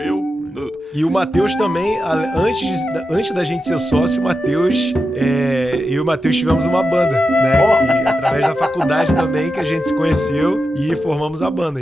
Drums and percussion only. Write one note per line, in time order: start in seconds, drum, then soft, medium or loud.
1.34 frame drum soft
2.11 frame drum soft
2.36 frame drum soft
2.63 frame drum soft
3.14 frame drum soft
3.92 frame drum medium
4.70 frame drum soft
4.95 frame drum medium
5.21 frame drum soft
5.73 frame drum soft
6.50 frame drum medium
7.27 frame drum soft
7.54 frame drum medium
7.79 frame drum soft
8.31 frame drum soft
9.09 frame drum medium
9.86 frame drum soft
10.12 frame drum medium
10.90 frame drum soft
11.15 frame drum soft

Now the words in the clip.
Eu. E o Matheus também, antes, antes da gente ser sócio, o Matheus é, eu e o Matheus tivemos uma banda, né? Oh. Que, através da faculdade também que a gente se conheceu e formamos a banda.